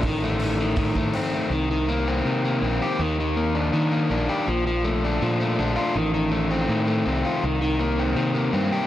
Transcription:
<<
  \new Staff \with { instrumentName = "Overdriven electric guitar" } { \time 4/4 \key c \dorian \tempo 4 = 162 ees8 a8 ees8 ees8 ees8 a8 c'8 a8 | ees8 ees8 bes8 c'8 ees8 bes8 c'8 g'8 | ees8 ees8 bes8 d'8 ees8 bes8 d'8 g'8 | f8 f8 a8 d'8 f8 a8 d'8 f'8 |
ees8 ees8 a8 c'8 ees8 a8 c'8 f'8 | ees8 ees8 bes8 c'8 ees8 bes8 c'8 g'8 | }
  \new Staff \with { instrumentName = "Picked electric bass" } { \clef bass \time 4/4 \key c \dorian a,,2 a,8 a,8 r4 | c,2 c4 bes,,8 r8 | ees,2 ees4 bes,,8 r8 | bes,,2 bes,4 bes,,8 r8 |
a,,2 a,4 c,8 r8 | c,2 c4 g,8 r8 | }
  \new DrumStaff \with { instrumentName = "Drums" } \drummode { \time 4/4 <hho bd>4 hho4 <hho bd>8 bd8 hho4 | r4 r4 r4 r4 | r4 r4 r4 r4 | r4 r4 r4 r4 |
r4 r4 r4 r4 | r4 r4 r4 r4 | }
>>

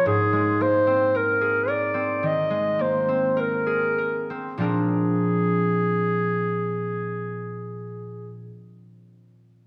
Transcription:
<<
  \new Staff \with { instrumentName = "Clarinet" } { \time 4/4 \key bes \mixolydian \tempo 4 = 48 aes'8 c''8 bes'8 d''8 ees''8 c''8 bes'8. r16 | aes'2. r4 | }
  \new Staff \with { instrumentName = "Harp" } { \time 4/4 \key bes \mixolydian <aes, bes bes'>16 aes16 bes16 c'16 bes'16 aes'16 bes'16 c'16 ees16 aes16 bes16 c'16 bes'16 aes'16 bes'16 c'16 | <bes, f c' d' bes'>1 | }
>>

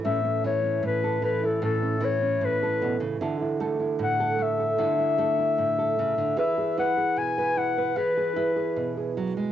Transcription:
<<
  \new Staff \with { instrumentName = "Clarinet" } { \time 4/4 \key a \major \tempo 4 = 76 e''8 cis''8 b'8 b'16 a'16 a'8 cis''8 b'8. r16 | r4 fis''8 e''2~ e''8 | e''8 fis''8 gis''8 fis''8 b'4. r8 | }
  \new Staff \with { instrumentName = "Nylon-string guitar" } { \time 4/4 \key a \major << { <cis' e' a'>16 cis'16 e'16 cis'8 a'8 e'16 <cis' e'>16 cis'16 e'16 cis'8 a'8. | <e' a'>16 e'16 a'16 e'8 a'8 a'16 <e' a'>16 e'16 a'16 e'8 a'8. | <gis' b'>16 gis'16 b'16 gis'8 b'8 b'16 gis'16 gis'16 gis'16 gis'8 gis'8. | } \\ { <a, e>8 e8 a,8 e8 a,8 e8 a,8 b,16 cis16 | d8 a8 a,8 a8 d8 a8 a,8 cis16 d16 | e8 e'8 b,8 e'8 e8 e'8 b,8 fis16 gis16 | } >> }
>>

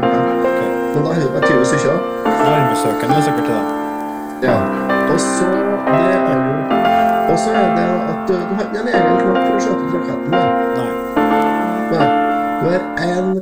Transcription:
<<
  \new Staff \with { instrumentName = "Grand piano" } { \time 4/4 \key bes \lydian \tempo 4 = 108 <c' bes' f''>8. <c' bes' c''>4. r16 <c' bes' d''>4~ <c' bes' d''>16 r16 | <d' a' f''>16 <d' a' e'' f''>4 r16 <d' a' g''>4.~ <d' a' g''>16 r8. | <c' g' e''>8. <c' g' d''>4. r16 <c' g' ees'' e''>4~ <c' g' ees'' e''>16 r16 | <a g' f''>16 <a g' f''>4 r16 <a g' f''>4.~ <a g' f''>16 r8. |
<c' bes' f''>8. <c' bes' f''>4. r16 <c' bes' f''>4~ <c' bes' f''>16 r16 | <d' a' f''>16 <d' a' f''>4 r16 <d' a' f''>4.~ <d' a' f''>16 r8. | }
  \new Staff \with { instrumentName = "Grand piano" } { \clef bass \time 4/4 \key bes \lydian <bes, f>1 | <d, a,>1 | <c, g,>1 | <f, c>1 |
<bes, f>1 | <d, a,>1 | }
>>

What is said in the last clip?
rakett. Okay. Men da har du bare 20 stykker. Varmesøkende er sikkert til det. Ja. Og så det er jo Og så er det at du, du har ikke en egen knapp for å skjøte ut raketten med. Nei. Nei. Du har én